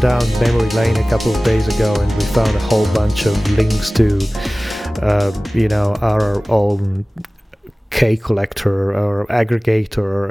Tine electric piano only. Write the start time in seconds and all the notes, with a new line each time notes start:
Already playing: F3 G#3 C4 D#4
0.34 F3 G#3 C4 D#4
0.70 F3 G#3 C4 D#4
1.34 F3 G#3 C4 F4
1.95 F3 G#3 C4 D#4
2.35 F3 G#3 C4 F4
2.70 F3 G#3 C4 D#4
3.95 F#3 A#3 C4 F4
4.35 F#3 A#3 C4 F4
4.70 F#3 A#3 C4 F4
5.34 F#3 A#3 C4 F#4
5.95 F#3 A#3 C4 F4
6.35 F#3 A#3 C4 F#4
6.70 F#3 A#3 C4 F4